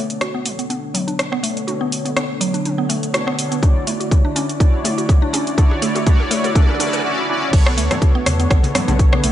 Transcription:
Already playing: D3 A3 B3 D4 A4 C#5
0.10 closed hi-hat, shaker
0.21 F#4, cross-stick, closed hi-hat, mid tom, shaker
0.34 B3
0.46 E2, mid tom, open hi-hat, shaker
0.59 B3, closed hi-hat, shaker
0.70 B1 B3, closed hi-hat, mid tom, shaker
0.94 F#3, mid tom, open hi-hat, shaker
1.07 B1 D4, closed hi-hat, shaker
1.19 cross-stick, closed hi-hat, mid tom, shaker
1.32 B3, cross-stick
1.43 B1 A3 B3 D4 A4 C#5, open hi-hat, shaker
1.57 closed hi-hat, shaker
1.67 B3 D4 F#4 A4 C#5, closed hi-hat, mid tom, shaker
1.81 B3
1.92 D2, open hi-hat, shaker
2.05 B3, closed hi-hat, mid tom, shaker
2.16 B3, cross-stick, closed hi-hat, mid tom, shaker
2.41 E2 F#3, open hi-hat, shaker
2.54 D4, closed hi-hat, shaker
2.65 closed hi-hat, mid tom, shaker
2.78 B3
2.89 A3, mid tom, open hi-hat, shaker
3.03 D2, closed hi-hat, shaker
3.14 B3 D4 F#4 A4 C#5, cross-stick, closed hi-hat, mid tom, shaker
3.27 B3, cross-stick
3.38 B3 D4 A4 C#5, open hi-hat, shaker
3.51 B3, closed hi-hat, shaker
3.63 D2 D4 E4 F#4 C#5 D5, kick, closed hi-hat, mid tom, shaker
3.87 F#2 A3, open hi-hat, mid tom, shaker
4.00 F#4, closed hi-hat, shaker
4.11 kick, closed hi-hat, mid tom, shaker
4.25 D4
4.36 F#2 C#4, mid tom, open hi-hat, shaker
4.49 closed hi-hat, shaker
4.60 D4 E4 F#4 C#5 D5, kick, closed hi-hat, mid tom, shaker
4.84 A3, mid tom, open hi-hat, shaker
4.98 F#4, closed hi-hat, shaker
5.09 kick, closed hi-hat, mid tom, shaker
5.22 D4
5.33 D2 C#4, open hi-hat, mid tom, shaker
5.47 closed hi-hat, shaker
5.58 D4 E4 F#4 C#5 D5, kick, closed hi-hat, mid tom, shaker
5.71 mid tom
5.82 F#2 A3, open hi-hat, mid tom, shaker
5.95 F#4, closed hi-hat, mid tom, shaker
6.06 D4 E4 F#4 C#5 D5, kick, closed hi-hat, mid tom, shaker
6.20 mid tom
6.31 F#2 A3, open hi-hat, mid tom, shaker
6.44 F#4, closed hi-hat, mid tom, shaker
6.55 C#4 D4 E4 F#4 D5, kick, closed hi-hat, mid tom, shaker
6.62 mid tom
6.69 mid tom
6.74 mid tom
6.80 C#4 D4 E4 F#4 D5, mid tom, open hi-hat, shaker
6.87 mid tom
6.93 closed hi-hat, mid tom, shaker
6.99 mid tom
7.04 C#4 E4 F#4 D5
7.18 high tom
7.29 C#4 E4 F#4 D5, mid tom
7.42 mid tom
7.53 B1 D3 A3 B3 D4 A4 C#5, kick, closed hi-hat, crash, shaker
7.66 B3, cross-stick
7.77 D2 A3, open hi-hat, shaker
7.91 cross-stick, closed hi-hat, low conga, shaker
8.02 F#4, kick, closed hi-hat, shaker
8.15 B3
8.26 E2, cross-stick, open hi-hat, high conga, shaker
8.40 B3, closed hi-hat, shaker
8.51 B1 B3, kick, cross-stick, closed hi-hat, shaker
8.63 open hi-hat, high conga
8.75 F#3, cross-stick, mid tom, open hi-hat, low conga, shaker
8.88 B1 D4, closed hi-hat, high conga, low conga, shaker
8.99 kick, closed hi-hat, high conga, shaker
9.13 B3, cross-stick, high conga
9.24 B1 A3 B3 D4 A4 C#5, open hi-hat, high conga, shaker

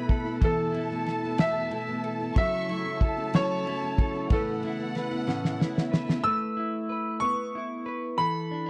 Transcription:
Already playing: B2 A3 B3 E4 A4 B4 B5
0.09 A4, kick, ride
0.25 A3 B3 E4
0.41 E2 B2 E3 A3 B3 E4 A4 A5, kick, ride
0.72 E3 A3 B3 E4, ride
0.76 E4
0.90 E3 A3 B3 E4
1.05 A4, snare, ride
1.23 E3 A3 B3 E4
1.38 E2 B2 E3 A3 B3 E4 E5, snare, ride
1.70 E3 A3 B3 E4, ride
1.87 E3 A3 B3 E4
2.04 A4, ride
2.20 E3 A3 B3 E4
2.36 C#3 F#3 A3 C#4 E4 A4 E5 C#6, kick, ride
2.68 F#3 A3 C#4 E4, ride
2.85 A3 C#4 E4
3.01 A4 A5, kick, ride
3.17 A3 C#4 E4
3.33 F#3 A3 C#4 E4 C#5, snare, ride
3.66 F#3 A3 C#4 E4, ride
3.81 A3 C#4 E4
3.98 A4, kick, ride
4.14 A3 C#4 E4
4.29 A2 C#3 E3 A3 B3 C#4 E4 A4 B4 F#5, kick, ride
4.63 E3 B3 C#4 E4, ride
4.78 B3 C#4 E4
4.95 B4, snare, ride
5.10 B3 C#4 E4
5.27 A2 E3 B3 C#4 E4, snare
5.45 snare
5.58 E3 B3 C#4 E4, snare
5.74 B3 C#4 E4, snare
5.91 B4 E5, snare
6.06 B3 C#4 E4, snare
6.24 A3 B4 E6
6.57 E4
6.89 B4
7.20 B3 C#6
7.55 E4
7.86 B4
8.18 E3 A4 B5
8.51 D4
8.66 E4

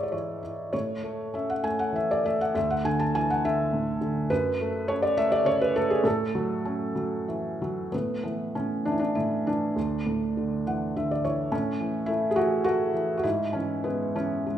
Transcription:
Already playing: G#2 E4 G#4 C#5 D5 E5
0.03 D5
0.12 E3 C#5
0.43 E4
0.73 A2 C#5
1.03 A3
1.34 C#4 E5
1.50 F#5
1.63 A3 G#5
1.79 F#5
1.92 E3 E5
2.11 D5
2.24 A3 E5
2.41 F#5
2.54 D2 E5
2.70 F#5
2.85 D3 G#5
3.00 A5
3.14 E3 G#5
3.30 F#5
3.45 D3 E5
3.73 A2
4.01 D3
4.30 F#2 B4
4.60 A3
4.88 C#4 C#5
5.02 D5
5.17 A3 E5
5.32 D5
5.44 C#3 C#5
5.61 B4
5.75 A3 A4
5.90 G#4
6.04 A2 A4
6.35 F#3
6.65 C#4
6.96 F#3
7.28 E3
7.62 F#3
7.92 A2 B3
8.24 E3 B3
8.55 A2 C#4
8.85 E3 D4
8.92 E4
8.99 D4
9.15 A2 E4
9.46 E3 D4
9.76 D2
10.07 A2
10.37 D3
10.67 E3 F#5
10.97 D3 E5
11.11 D5
11.25 E3 C#5
11.52 A2 C#4
11.80 E3
12.06 A3 E4
12.31 G#4
12.36 E3 F#4
12.64 A3 F#4
12.94 E3
13.17 F#4
13.23 G#2 E4
13.53 E3 C#4
13.84 G#3 B3
14.15 E3 C#4
14.47 G#3

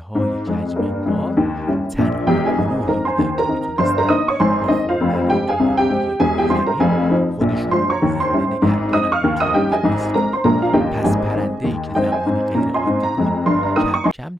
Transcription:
0.15 G#2 C4
0.47 F2 G#3
0.76 G2 A#3
1.05 F2 G#3
1.37 D#2 D#3
1.67 G3 C#4 E4
1.98 A#1 A#2
2.27 E1 E2 G4 G5
2.46 G#4 D#5 G#5
2.58 G#1 G#2
2.88 D#3 C4 D#4 A#4 A#5
3.05 C5 G#5 C6
3.18 D#2 D#3
3.38 A#4 A#5
3.48 D#3 C4 D#4
3.78 G1 G2 C5 C6
3.98 A#4 A#5
4.09 D#3 A#3 D#4 D#5 D#6
4.28 C#5 C#6
4.40 G#1 G#2 C5 G#5 C6
4.68 D#3 G#3 C4 D#4 D#5
4.89 F4 C5 F5
5.01 F1 F2
5.30 G#3 C4 G4 G5
5.49 G#4 F5 G#5
5.59 C2 C3
5.77 G4 G5
5.90 G#3 C4
6.20 E1 E2 G#4 G#5
6.38 G4 G5
6.50 G3 C4 E4 C5 C6
6.66 A#4 A#5
6.80 F1 F2 G#4 F5 G#5
7.11 F3 C4 D#4
7.40 A#1 A#2
7.71 G#3 D4 F4 C5 C6
7.90 C#5 A#5 C#6
8.02 D#2 D#3
8.20 C5 C6
8.33 G3 C#4 E4
8.62 G#1 G#2
8.93 G#3 C4 D#4 D#5 D#6
9.12 F5 C#6 F6
9.24 D#2 D#3
9.40 D#5 D#6
9.54 G3 C#4 D#4 G4 G5
9.72 G#4 D#5 G#5
9.84 G#1 G#2
10.14 G#3 C4 D#4 A#4 A#5
10.33 C5 C6
10.44 A#1 A#2 G#3 A#3 D4 A#4 A#5
10.62 F4 F5
10.73 D#2 D#3 A#3 C#4 G4 D#5 G5
11.04 G#1 G#2 G#4 D#5 G#5
11.35 D#3 G#3 C4
11.64 D#2 D#3
11.95 D#3 G#3 C4 C5 D#5 G5
12.12 C5 D#5 G#5
12.26 G#2 C4
12.55 A#2 C#4 A#5
12.74 D#5 G#5 C6
12.86 G#2 C4
13.03 A#5
13.18 F2 G#3
13.46 G1 G2 C6
13.63 A#5
13.76 D#3 A#3 D#4 G5 A#5 D#6
13.94 C#6
14.04 G#1 G#2 D#5 G#5 C6

